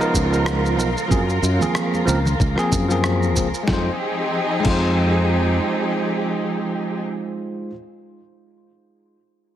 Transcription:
Already playing: C#3 F3 G#3 B3 D#4 F4 A#4
0.00 B3 D#4 A#4, shaker
0.14 C#2, kick, shaker
0.30 F3 B3 D#4 A#4, shaker
0.46 cross-stick, shaker
0.66 shaker
0.76 B1 F3 B3 D#4 A#4, shaker
0.97 shaker
1.08 F#2 F3 A#3 C4 G#4, kick, shaker
1.29 shaker
1.42 F#2, shaker
1.59 F3 A#3 C4 G#4, high conga, low conga, shaker
1.75 cross-stick, shaker
1.94 high conga, shaker
2.05 C#2 F3 A#3 C4 A#4, shaker
2.25 low conga, shaker
2.40 C#2, kick, shaker
2.55 F3 A#3 C4 G#4, cross-stick, shaker
2.72 F#2, kick, shaker
2.88 F3 A#3 C4 G#4, shaker
3.04 cross-stick, shaker
3.23 shaker
3.34 C#2 F3 A#3 C4 G#4, kick, shaker
3.54 shaker
3.63 G#3 D#4
3.68 F2 F3 C4 D#4 F4 G4 G#4, kick, snare
3.74 C5
4.60 G#3 D#4
4.65 F2 F4, kick, crash
4.70 C5

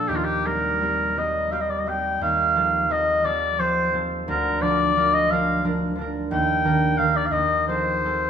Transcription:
Already playing: A#2 F3 A#3 D4
0.08 D#2 G4
0.16 F4
0.24 G4
0.45 G3 C4 G4 A#4
0.81 G3 C4 G4
1.17 G3 C4 G4 D#5
1.52 G3 C4 G4 F5
1.61 D#5
1.70 D5
1.79 D#5
1.86 G3 C4 G4 G5
2.21 D#2 F5
2.55 F3 C4 A4
2.89 F3 C4 A4 D#5
3.24 F3 C4 A4 D5
3.59 F3 C4 A4 C5
3.93 F3 C4 A4
4.28 D2 A#4
4.62 F3 D4 A#4 D5
4.96 F3 D4 A#4
5.14 D#5
5.31 F3 D4 A#4 F5
5.64 F3 D4 A#4
5.95 F3 D4
6.01 A#4
6.31 D#2 G5
6.64 D#3 D4 A#4
6.98 D#3 D4 A#4 F5
7.16 D5
7.26 F5
7.32 D#2 D#5
7.68 F3 C4 A4 C5
8.05 F3 C4 A4

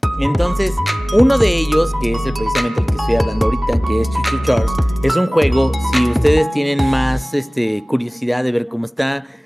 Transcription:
0.03 G#1 D#3 G#3 B3 G#4 D#6, kick, closed hi-hat
0.24 D#3 B5
0.35 F#1, kick
0.45 C#6
0.67 closed hi-hat
0.77 G#2 B5
0.87 D#6, clap, closed hi-hat
0.98 F#1
1.09 D#6, closed hi-hat
1.19 G#1, kick
1.29 C#6, closed hi-hat
1.37 F#1, kick, closed hi-hat
1.44 closed hi-hat
1.51 closed hi-hat
1.58 closed hi-hat
1.65 closed hi-hat
1.72 D#6, closed hi-hat
1.93 B5
2.04 closed hi-hat
2.14 C#6
2.35 B5, closed hi-hat
2.46 B5
2.56 D#6, clap, closed hi-hat
2.78 G#1, kick
2.88 G#1, kick, closed hi-hat
2.99 G#5 C#6
3.20 G#1 B5, kick, cross-stick, closed hi-hat
3.41 F#1 C#3 F#3 A3 F#4 C#6, kick, closed hi-hat
3.62 E1 B5
3.73 C#2, kick
3.84 C#6
4.05 closed hi-hat
4.15 B5
4.25 D#6, clap, closed hi-hat
4.47 D#6, closed hi-hat
4.57 F#1, kick
4.68 C#6, closed hi-hat
4.75 A1, kick, closed hi-hat
4.82 closed hi-hat
4.89 closed hi-hat
4.96 closed hi-hat
5.03 closed hi-hat
5.10 E3 G#3 E4 E6, closed hi-hat
5.31 B5
5.42 C#2, kick, closed hi-hat
5.52 C#6
5.74 G#5, closed hi-hat
5.84 B5
5.95 C#6, clap, closed hi-hat
6.05 closed hi-hat
6.16 G#2, kick
6.26 C#2, kick, closed hi-hat
6.37 G#5
6.79 G#1 B2 D#3 G#3 D#4 G#5, kick, crash

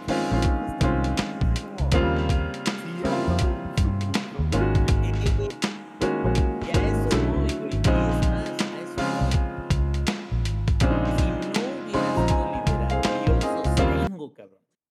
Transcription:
Already playing: D#3 G#3 C4 C#4 E4 F4
0.08 D#3 G#3 C4 C#4 F4, muted fingered electric bass stroke, open hi-hat
0.31 A#1 D#3 G#3 C4 C#4 F4
0.42 kick, closed hi-hat
0.68 muted fingered electric bass stroke
0.81 C2 D#3 G#3 C4 C#4 F4, kick, closed hi-hat
1.04 closed hi-hat
1.17 muted fingered electric bass stroke, snare, closed hi-hat
1.41 A#1, kick
1.56 closed hi-hat
1.78 C#2, closed hi-hat
1.92 D#2 C#3 F3 A#3 C4 F4, kick, closed hi-hat
2.00 G3
2.17 snare
2.29 kick, closed hi-hat
2.54 closed hi-hat
2.66 snare, closed hi-hat
3.04 C#3 G3 A#3 C4 E4, muted fingered electric bass stroke, open hi-hat
3.12 F4
3.28 F2
3.39 kick, closed hi-hat
3.65 muted fingered electric bass stroke
3.77 G2, kick, closed hi-hat
4.01 closed hi-hat
4.14 snare, closed hi-hat
4.39 D#2
4.52 G#1 D#3 G#3 A#3 C#4 F4, closed hi-hat
4.61 F#4
4.75 kick, closed hi-hat
4.88 G#1, kick, closed hi-hat
5.14 snare
5.26 kick, snare, closed hi-hat
5.50 closed hi-hat
5.62 snare, closed hi-hat
6.01 D#3 G#3 A#3 C#4 F#4, muted fingered electric bass stroke, closed hi-hat
6.24 A#1 D#3 G#3 A#3 C#4 F#4
6.35 kick, closed hi-hat
6.62 muted fingered electric bass stroke, snare
6.74 G#1 D#3 G#3 A#3 C#4 F#4, kick, closed hi-hat
7.11 B1 D3 F#3 A3 C#4 E4, snare, closed hi-hat
7.36 C#2
7.49 closed hi-hat
7.72 G#1, closed hi-hat
7.84 A#1 C#3 F3 G#3 C4 D#4, kick, closed hi-hat
8.09 snare
8.22 kick, closed hi-hat
8.46 closed hi-hat
8.59 snare, closed hi-hat
8.97 C#3 F3 G#3 C4 F4, muted fingered electric bass stroke, open hi-hat
9.21 C2
9.31 kick, closed hi-hat
9.58 muted fingered electric bass stroke
9.70 C#2, kick, closed hi-hat
9.94 closed hi-hat
10.07 snare, closed hi-hat
10.32 A#1
10.45 G#1, closed hi-hat
10.68 kick, closed hi-hat
10.80 A#1 C#3 F3 G#3 C4 D4, kick, closed hi-hat
10.91 D#4
11.05 snare
11.18 kick, closed hi-hat
11.42 closed hi-hat
11.54 snare, closed hi-hat
11.93 C#3 F3 G#3 C4 D#4 C6, muted fingered electric bass stroke, open hi-hat
12.16 A#1 C#3 F3 G#3 C4 D#4 A#5
12.28 G#5, kick, closed hi-hat
12.53 G#5, muted fingered electric bass stroke
12.67 C2 G#3 F4, kick, closed hi-hat
12.90 C4 G#4 F5, closed hi-hat
13.03 D#4 C5 F5, muted fingered electric bass stroke, snare, closed hi-hat
13.27 A#1 C#4 A#4, kick
13.41 C4 G#4 D#5, closed hi-hat
13.64 C#2 G#3 F4, closed hi-hat
13.77 D#2 C#3 G3 A#3 C4 F4, kick, closed hi-hat
14.02 snare

